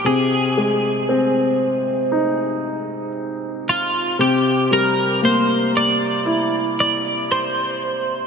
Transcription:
0.05 4.14 C3 soft
0.05 3.12 G#4 medium
0.57 2.60 G#3 soft
1.09 3.11 C4 soft
2.12 4.14 D#4 soft
3.69 4.16 F4 medium
4.19 8.27 C3 soft
4.19 4.73 G4 medium
4.71 6.73 G3 soft
4.71 5.20 A#4 medium
5.22 7.25 A#3 soft
5.22 5.72 C5 medium
5.77 6.75 D5 medium
6.25 8.27 E4 soft
6.80 7.31 D5 medium
7.32 8.27 C5 medium

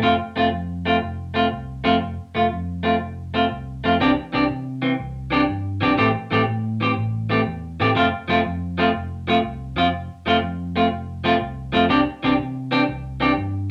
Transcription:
0.02 0.18 F1 loud
0.02 0.13 A3 medium
0.02 0.13 C4 medium
0.02 0.13 F4 medium
0.36 0.52 F1 medium
0.36 0.46 A3 medium
0.36 0.46 C4 medium
0.36 0.47 F4 medium
0.52 0.98 F2 medium
0.85 0.96 A3 medium
0.85 0.96 C4 medium
0.85 0.97 F4 medium
1.02 1.48 F1 medium
1.34 1.45 A3 medium
1.34 1.45 C4 medium
1.34 1.46 F4 medium
1.52 1.83 C2 medium
1.84 2.01 F2 medium
1.84 1.95 A3 medium
1.84 1.95 C4 medium
1.84 1.95 F4 medium
2.02 2.17 F1 loud
2.35 2.51 F1 medium
2.35 2.45 A3 medium
2.35 2.46 F4 medium
2.35 muted clean electric guitar stroke medium
2.52 2.97 F2 medium
2.83 2.94 A3 medium
2.83 2.94 C4 medium
2.83 2.95 F4 medium
3.01 3.47 F1 medium
3.34 3.44 A3 medium
3.34 3.44 C4 medium
3.34 3.45 F4 medium
3.51 3.81 C2 medium
3.84 3.99 F2 medium
3.84 3.94 A3 medium
3.84 3.94 C4 medium
3.84 3.95 F4 medium
4.00 4.16 C2 loud
4.00 4.10 E3 medium
4.00 4.10 C4 medium
4.00 4.11 D4 medium
4.00 4.11 G4 medium
4.33 4.49 C2 medium
4.33 4.43 E3 medium
4.33 4.43 C4 medium
4.33 4.44 D4 medium
4.33 4.44 G4 medium
4.50 4.95 C3 medium
4.82 4.92 E3 medium
4.82 4.92 C4 medium
5.00 5.45 C2 medium
5.30 5.41 E3 medium
5.30 5.42 C4 medium
5.30 5.42 D4 medium
5.30 5.42 G4 medium
5.48 5.79 G2 medium
5.81 5.96 B1 medium
5.81 5.91 E3 medium
5.81 5.92 C4 medium
5.81 5.92 D4 medium
5.81 5.92 G4 medium
5.98 6.13 A1 medium
5.98 6.08 E3 medium
5.98 6.08 A3 medium
5.98 6.08 C4 medium
5.98 6.08 G4 medium
6.31 6.46 A1 medium
6.31 6.41 E3 medium
6.31 6.41 A3 medium
6.31 6.41 C4 medium
6.31 6.42 G4 medium
6.47 6.93 A2 medium
6.81 6.90 E3 medium
6.81 6.91 C4 medium
6.81 6.91 G4 medium
6.81 muted clean electric guitar stroke medium
6.97 7.42 A1 medium
7.30 7.39 E3 medium
7.30 7.40 A3 medium
7.30 7.40 C4 medium
7.30 7.40 G4 medium
7.46 7.77 E2 medium
7.79 7.94 A2 medium
7.79 7.89 E3 medium
7.79 7.90 A3 medium
7.79 7.90 C4 medium
7.79 7.90 G4 medium
7.95 8.10 F1 loud
7.95 8.05 F3 medium
7.95 8.06 A3 medium
7.95 8.06 C4 medium
7.95 8.06 F4 medium
8.28 8.44 F1 medium
8.28 8.38 F3 medium
8.28 8.39 A3 medium
8.28 8.39 C4 medium
8.28 8.39 F4 medium
8.45 8.90 F2 medium
8.78 8.88 F3 medium
8.78 8.88 A3 medium
8.78 8.88 C4 medium
8.78 8.88 F4 medium
8.95 9.40 F1 loud
9.27 9.37 F3 medium
9.27 9.38 A3 medium
9.27 9.38 C4 medium
9.27 9.38 F4 medium
9.43 9.73 C2 medium
9.75 9.91 F2 medium
9.75 9.86 F3 medium
9.75 9.87 C4 medium
9.75 9.87 F4 medium
9.93 10.08 F1 medium
10.26 10.41 F1 medium
10.26 10.36 F3 medium
10.26 10.36 A3 medium
10.26 10.36 C4 medium
10.26 10.36 F4 medium
10.42 10.88 F2 medium
10.76 10.85 A3 medium
10.76 10.85 C4 medium
10.76 10.86 F4 medium
10.91 11.37 F1 medium
11.24 11.34 F3 medium
11.24 11.34 A3 medium
11.24 11.34 C4 medium
11.24 11.35 F4 medium
11.41 11.71 C2 medium
11.72 11.89 F2 medium
11.72 11.83 F3 medium
11.72 11.83 A3 medium
11.72 11.83 C4 medium
11.72 11.84 F4 medium
11.89 12.05 C2 loud
11.89 12.00 C4 medium
11.89 12.00 D4 medium
11.89 12.00 G4 medium
11.89 muted clean electric guitar stroke medium
12.23 12.38 C2 medium
12.23 12.33 E3 medium
12.23 12.33 C4 medium
12.23 12.33 D4 medium
12.23 12.34 G4 medium
12.39 12.84 C3 medium
12.71 12.81 E3 medium
12.71 12.82 C4 medium
12.71 12.82 D4 medium
12.71 12.82 G4 medium
12.88 13.34 C2 loud
13.20 13.31 E3 medium
13.20 13.31 C4 medium
13.20 13.31 D4 medium
13.20 13.32 G4 medium
13.37 13.68 G2 medium

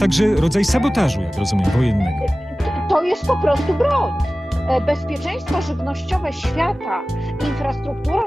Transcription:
0.00 0.65 A1 medium
0.00 0.64 A3 medium
0.00 0.67 A3 medium
0.00 0.36 C4 medium
0.00 0.67 E4 medium
0.00 0.64 G4 soft
0.00 0.67 G4 medium
0.00 0.66 A4 medium
0.00 0.64 B4 medium
0.00 0.66 G5 medium
0.00 2.56 A5 medium
0.00 0.67 B5 medium
0.37 kick medium
0.37 snare soft
0.37 closed hi-hat medium
0.68 1.61 D2 medium
0.68 0.88 D3 medium
0.68 0.88 F3 medium
0.68 2.59 C4 medium
0.68 0.88 C4 medium
0.68 2.56 E4 soft
0.68 0.89 E4 medium
0.68 2.56 F4 soft
0.68 2.59 A4 medium
0.68 2.56 C5 medium
0.68 6.40 D5 medium
0.68 2.58 E5 medium
0.68 kick medium
0.68 closed hi-hat medium
0.74 1.02 G5 loud
1.06 1.34 E5 medium
1.33 closed hi-hat medium
1.38 1.66 G5 medium
1.64 2.56 D2 medium
1.64 1.84 D3 medium
1.64 1.84 F3 medium
1.64 1.84 C4 medium
1.64 1.83 E4 medium
1.64 snare loud
1.64 closed hi-hat medium
1.70 1.98 E5 medium
2.00 2.29 G5 medium
2.28 kick medium
2.28 closed hi-hat medium
2.32 2.61 E5 medium
2.57 2.89 E2 medium
2.57 2.79 E3 medium
2.57 2.79 G#3 medium
2.57 6.39 B3 medium
2.57 6.39 D4 medium
2.57 2.80 D4 medium
2.57 6.40 F4 medium
2.57 6.39 G#4 medium
2.57 6.40 G#4 medium
2.57 6.40 D5 medium
2.57 6.40 G#5 medium
2.57 6.40 D6 medium
2.57 kick loud
2.57 closed hi-hat medium
2.62 2.80 F4 medium
2.62 2.93 G#5 loud
2.96 3.25 E5 medium
3.23 3.53 E2 medium
3.23 closed hi-hat medium
3.28 3.57 G#5 medium
3.55 4.47 E2 medium
3.55 3.75 E3 medium
3.55 3.75 G#3 medium
3.55 3.75 D4 medium
3.55 3.75 F4 medium
3.55 closed hi-hat medium
3.59 3.89 E5 medium
3.59 snare loud
3.91 4.21 G#5 medium
4.20 kick medium
4.20 snare soft
4.20 closed hi-hat medium
4.24 4.53 E5 medium
4.52 5.44 E2 medium
4.52 kick loud
4.52 closed hi-hat medium
4.56 6.42 E5 loud
5.16 snare soft
5.16 closed hi-hat medium
5.47 6.40 E2 medium
5.47 5.67 E3 medium
5.47 5.67 G#3 medium
5.47 5.67 D4 medium
5.47 5.66 F4 medium
5.47 closed hi-hat medium
5.51 snare loud
5.79 6.09 E5 medium
6.11 6.41 G#5 medium
6.11 kick medium
6.11 closed hi-hat medium
6.43 6.74 A1 medium
6.43 6.63 A3 medium
6.43 8.22 C4 medium
6.43 6.63 C4 medium
6.43 8.22 E4 medium
6.43 8.22 G4 medium
6.43 6.64 G4 medium
6.43 8.22 B4 medium
6.43 6.64 B4 medium
6.43 kick loud
6.43 closed hi-hat medium
6.81 7.41 A4 medium
7.09 7.38 A1 medium
7.09 closed hi-hat medium
7.40 8.22 A1 medium
7.40 7.60 A3 soft
7.40 7.60 C4 medium
7.40 7.60 G4 medium
7.40 7.59 B4 medium
7.40 snare medium
7.40 closed hi-hat medium
7.45 8.05 G4 medium
8.05 8.22 G4 medium
8.05 kick medium
8.05 closed hi-hat medium

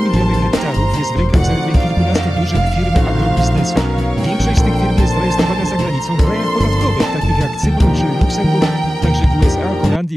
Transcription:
0.00 1.35 G3 medium
0.00 1.36 A#3 medium
0.00 1.34 C4 medium
0.00 1.34 D#4 medium
0.00 1.35 A#4 medium
0.00 1.30 C5 medium
0.00 0.11 C6 loud
0.00 1.30 C6 loud
0.13 0.48 A1 medium
0.13 0.54 A5 loud
0.13 closed hi-hat medium
0.13 muted conga soft
0.34 closed hi-hat medium
0.34 high conga medium
0.53 0.67 A#3 medium
0.53 0.67 D#4 medium
0.53 0.67 G4 medium
0.53 0.92 A#5 loud
0.53 muted fingered electric bass stroke soft
0.53 snare loud
0.53 closed hi-hat loud
0.53 muted conga soft
0.74 0.92 G1 medium
0.74 closed hi-hat medium
0.74 high conga medium
0.93 1.14 A#5 medium
0.93 closed hi-hat medium
0.93 muted conga soft
0.93 low conga medium
1.16 1.32 E1 medium
1.16 snare soft
1.33 1.53 F1 loud
1.33 2.81 F3 medium
1.33 2.81 A3 medium
1.33 2.81 C4 medium
1.33 2.82 D#4 medium
1.33 2.82 F#4 medium
1.33 2.92 D5 medium
1.33 1.73 F#5 loud
1.33 2.92 D6 loud
1.33 kick loud
1.33 closed hi-hat loud
1.74 4.18 F5 loud
1.74 muted fingered electric bass stroke soft
1.74 kick medium
1.74 snare soft
1.74 closed hi-hat medium
1.74 high conga medium
1.97 2.58 F2 loud
2.14 2.28 A3 medium
2.14 2.29 D#4 medium
2.14 2.29 F#4 loud
2.14 snare loud
2.14 closed hi-hat medium
2.14 muted conga soft
2.14 high conga medium
2.36 high conga medium
2.54 2.91 F1 medium
2.54 closed hi-hat medium
2.54 muted conga soft
2.54 low conga medium
2.95 3.31 A1 loud
2.95 3.76 F3 loud
2.95 3.76 A3 medium
2.95 3.76 C4 medium
2.95 3.75 D#4 medium
2.95 3.77 F#4 loud
2.95 3.75 C5 medium
2.95 3.75 C6 medium
2.95 kick medium
2.95 closed hi-hat loud
3.37 3.56 A#1 medium
3.37 closed hi-hat medium
3.58 closed hi-hat medium
3.58 high conga medium
3.75 4.12 B1 loud
3.75 4.50 F#3 loud
3.75 4.50 B3 medium
3.75 3.90 C#4 medium
3.75 4.50 C#4 medium
3.75 3.90 D#4 medium
3.75 4.50 D#4 medium
3.75 4.50 A#4 loud
3.75 3.90 A#4 medium
3.75 4.55 C#5 medium
3.75 4.55 C#6 medium
3.75 snare loud
3.75 closed hi-hat loud
3.75 muted conga soft
3.98 closed hi-hat medium
3.98 high conga medium
4.17 4.99 G5 medium
4.17 open hi-hat medium
4.17 muted conga soft
4.17 low conga medium
4.40 4.55 A1 loud
4.40 snare soft
4.56 6.55 A#1 loud
4.56 6.04 F3 medium
4.56 6.04 A#3 medium
4.56 6.04 C4 medium
4.56 4.64 C#4 medium
4.56 6.05 A4 medium
4.56 6.16 C5 medium
4.56 6.16 C6 loud
4.56 kick loud
4.56 closed hi-hat loud
4.56 muted conga soft
4.64 6.08 D4 medium
4.98 5.79 A5 loud
4.98 kick medium
4.98 closed hi-hat medium
4.98 high conga medium
5.38 5.51 C4 loud
5.38 5.52 D4 medium
5.38 5.52 A4 loud
5.38 snare loud
5.38 closed hi-hat medium
5.38 muted conga soft
5.38 high conga medium
5.60 high conga medium
5.79 6.20 A#5 medium
5.79 closed hi-hat medium
5.79 muted conga soft
5.79 low conga medium
6.18 7.66 F3 medium
6.18 7.66 A#3 medium
6.18 7.66 C4 medium
6.18 7.66 D4 medium
6.18 7.66 A4 medium
6.18 7.77 A4 medium
6.18 7.77 A5 loud
6.18 kick loud
6.18 closed hi-hat loud
6.22 7.01 C6 loud
6.60 6.95 G1 loud
6.60 closed hi-hat medium
6.60 muted conga soft
6.81 closed hi-hat medium
6.81 high conga medium
6.99 7.13 C4 medium
6.99 7.14 D4 medium
6.99 7.14 A4 medium
6.99 7.63 A5 loud
6.99 muted fingered electric bass stroke soft
6.99 snare loud
6.99 closed hi-hat loud
6.99 muted conga soft
7.21 7.38 F1 medium
7.21 closed hi-hat medium
7.21 high conga medium
7.41 closed hi-hat medium
7.41 muted conga soft
7.41 low conga medium
7.63 7.79 D2 loud
7.63 9.88 G5 medium
7.80 8.00 D#2 loud
7.80 9.28 F3 medium
7.80 9.28 A#3 medium
7.80 9.28 D4 medium
7.80 9.28 D#4 medium
7.80 9.28 G4 medium
7.80 9.96 A#4 loud
7.80 9.96 A#5 loud
7.80 kick loud
7.80 closed hi-hat loud
7.80 low conga medium
8.21 muted fingered electric bass stroke medium
8.21 kick medium
8.21 closed hi-hat medium
8.21 high conga medium
8.44 8.95 D#3 medium
8.61 8.75 D4 medium
8.61 8.75 G4 medium
8.61 8.75 A4 medium
8.61 snare loud
8.61 closed hi-hat medium
8.61 muted conga soft
8.61 high conga medium
8.84 high conga medium
9.02 9.43 D#2 medium
9.02 closed hi-hat medium
9.02 low conga medium
9.24 kick medium
9.41 9.78 F2 loud
9.41 9.96 F3 medium
9.41 9.96 A#3 medium
9.41 9.96 D4 medium
9.41 9.96 D#4 medium
9.41 9.96 G4 loud
9.41 kick loud
9.41 closed hi-hat loud
9.41 muted conga soft
9.83 9.96 G2 loud
9.83 closed hi-hat medium
9.83 muted conga soft
9.88 9.96 A5 medium

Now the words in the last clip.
miliony hektarów, jest w rękach zaledwie kilkunastu dużych firm agrobiznesu. Większość z tych firm jest zarejestrowana za granicą w rajach podatkowych, takich jak Cypr czy Luksemburg, a także w USA, Holandii